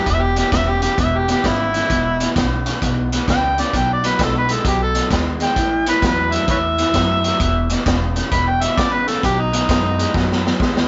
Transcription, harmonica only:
0.10 0.24 E5 loud
0.22 0.37 G4 loud
0.39 0.51 G4 loud
0.52 0.71 E5 loud
0.69 0.82 G4 medium
0.82 0.97 G4 loud
1.00 1.19 E5 medium
1.17 1.30 G4 loud
1.32 1.48 G4 medium
1.46 2.34 E4 loud
3.31 3.63 G5 loud
3.62 3.78 D5 medium
3.77 3.90 G5 loud
3.93 4.09 D5 medium
4.07 4.25 B4 medium
4.23 4.36 A4 medium
4.38 4.54 B4 medium
4.52 4.66 A4 medium
4.67 4.81 G4 medium
4.83 5.06 A4 loud
5.43 5.86 G5 medium
5.89 6.03 B4 medium
6.06 6.35 B4 medium
6.33 6.48 E5 medium
6.50 6.57 B4 medium
6.50 6.58 C#5 medium
6.50 7.83 E5 loud
8.33 8.50 B5 loud
8.49 8.63 G5 loud
8.62 8.80 E5 loud
8.78 8.94 D5 medium
8.92 9.07 B4 medium
9.07 9.22 A4 medium
9.24 9.41 G4 loud
9.40 10.28 D#4 medium

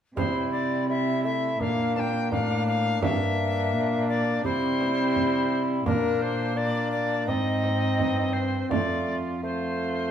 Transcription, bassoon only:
0.17 0.84 G3 medium
0.89 1.26 G3 medium
1.24 1.60 A3 medium
1.61 2.30 A#3 medium
2.31 3.01 A#3 medium
3.02 4.41 A#3 medium
4.44 5.83 G3 medium
5.86 6.53 A#3 medium
6.57 7.30 A#3 medium
7.28 8.72 C4 medium
8.71 9.26 A3 medium
9.43 10.11 A3 medium

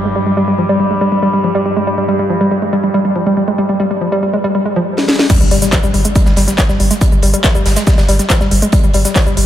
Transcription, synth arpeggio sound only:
0.05 0.08 G#3 medium
0.16 0.18 G3 loud
0.26 0.31 G3 medium
0.37 0.42 G3 loud
0.48 0.53 G3 medium
0.58 0.66 F3 medium
0.69 0.76 G3 loud
0.80 0.87 G3 medium
0.91 0.93 G#3 medium
1.01 1.04 G3 loud
1.12 1.17 G3 medium
1.23 1.27 G3 loud
1.33 1.38 G3 medium
1.44 1.51 F3 medium
1.55 1.62 G3 loud
1.66 1.73 G3 medium
1.76 1.79 G#3 medium
1.87 1.90 G3 medium
1.98 2.03 G3 medium
2.08 2.13 G3 loud
2.19 2.24 G3 medium
2.30 2.37 F3 medium
2.41 2.48 G3 loud
2.51 2.58 G3 medium
2.62 2.65 G#3 medium
2.73 2.76 G3 loud
2.84 2.88 G3 medium
2.94 2.99 G3 loud
3.05 3.10 G3 medium
3.16 3.23 F3 medium
3.27 3.33 G3 loud
3.37 3.44 G3 medium
3.48 3.51 G#3 medium
3.58 3.61 G3 loud
3.69 3.74 G3 medium
3.80 3.85 G3 loud
3.91 3.95 G3 medium
4.01 4.08 F3 medium
4.12 4.19 G3 loud
4.23 4.30 G3 medium
4.33 4.36 G#3 medium
4.44 4.47 G3 loud
4.55 4.60 G3 medium
4.65 4.73 G#3 medium
4.76 4.79 F3 loud
5.30 5.33 G3 loud
5.41 5.45 G3 medium
5.51 5.56 G3 loud
5.62 5.67 G3 medium
5.73 5.80 F3 medium
5.83 5.90 G3 loud
5.94 6.01 G3 medium
6.05 6.08 G#3 medium
6.15 6.18 G3 loud
6.26 6.31 G3 medium
6.37 6.42 G3 loud
6.48 6.52 G3 medium
6.58 6.65 F3 medium
6.69 6.76 G3 loud
6.80 6.87 G3 medium
6.91 6.93 G#3 medium
7.01 7.04 G3 loud
7.12 7.17 G3 medium
7.23 7.27 G3 loud
7.34 7.38 G3 medium
7.44 7.51 F3 medium
7.55 7.62 G3 loud
7.66 7.73 G3 medium
7.76 7.79 G#3 medium
7.87 7.90 G3 loud
7.98 8.03 G3 medium
8.09 8.13 G3 loud
8.19 8.24 G3 medium
8.30 8.37 F3 medium
8.41 8.48 G3 loud
8.51 8.58 G3 medium
8.62 8.65 G#3 medium
8.73 8.76 G3 loud
8.84 8.88 G3 medium
8.94 8.99 G3 loud
9.05 9.10 G3 medium
9.16 9.23 F3 medium
9.26 9.33 G3 loud
9.37 9.44 G3 medium

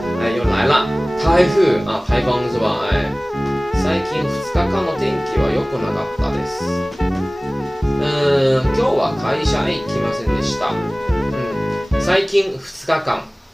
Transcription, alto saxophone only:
0.05 0.17 G#4 medium
0.16 0.36 A4 medium
0.46 0.58 F#4 medium
0.56 0.66 D4 medium
0.64 0.86 F4 medium
0.84 0.97 F#4 medium
0.96 1.08 G#4 medium
1.07 1.29 F#4 medium
1.27 1.89 F4 medium
2.11 2.19 F4 medium
2.20 2.33 D4 medium
2.31 2.50 F4 medium
2.50 2.64 F4 medium
2.62 2.70 G#4 medium
2.69 2.76 A4 medium
2.74 2.86 G#4 medium
2.84 2.91 F#4 medium
2.92 3.02 F4 medium
3.04 3.15 F#4 medium
3.14 3.35 G#4 medium
3.34 3.75 F4 medium
3.73 3.85 F#4 medium
3.83 3.96 F4 medium
3.94 4.14 F#4 medium
4.14 4.23 F#4 medium
4.24 4.46 A4 medium
4.45 4.56 G#4 medium
4.55 4.66 F#4 medium
4.64 4.76 G#4 medium
4.74 4.96 A4 medium
4.94 5.37 F#4 medium
5.35 5.49 F4 medium
5.48 5.58 D4 medium
5.56 5.77 F4 medium
5.77 5.92 F4 medium
5.90 6.17 G#4 medium
6.17 6.30 G#4 medium
6.29 6.40 F4 medium
6.38 6.61 F#4 medium
6.59 6.71 G#4 medium
6.69 6.91 A4 medium
6.99 7.09 F#4 medium
7.10 7.19 D4 medium
7.18 7.39 F4 medium
7.37 7.51 F#4 medium
7.49 7.61 G#4 medium
7.60 7.81 F#4 medium
7.81 8.40 F4 medium
8.63 8.69 F#3 medium
8.63 8.70 G#3 medium
8.69 8.77 F#3 medium
8.75 8.87 G#3 medium
8.85 9.08 F#3 medium
9.06 9.15 D3 medium
9.15 9.27 D3 medium
9.25 9.45 F#3 medium
9.46 9.59 F3 medium
9.58 9.67 F#3 medium
9.66 9.87 G#3 medium
9.87 10.19 G#3 medium
10.27 10.41 F#3 medium
10.40 10.50 A3 medium
10.49 10.70 G#3 medium
10.68 10.80 F#3 medium
10.78 10.90 F3 medium
10.88 11.09 G#3 medium
11.08 11.22 F3 medium
11.20 11.30 G#3 medium
11.31 11.54 A3 medium
11.52 11.83 G#3 medium
11.93 12.06 A3 medium
12.05 12.11 B3 medium
12.12 12.16 B3 medium

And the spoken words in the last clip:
哎，又来了，台风啊，台风是吧？哎。最近2日間の天気は良くなかったです。うん、今日は会社へ行きませんでした。うん、最近2日間、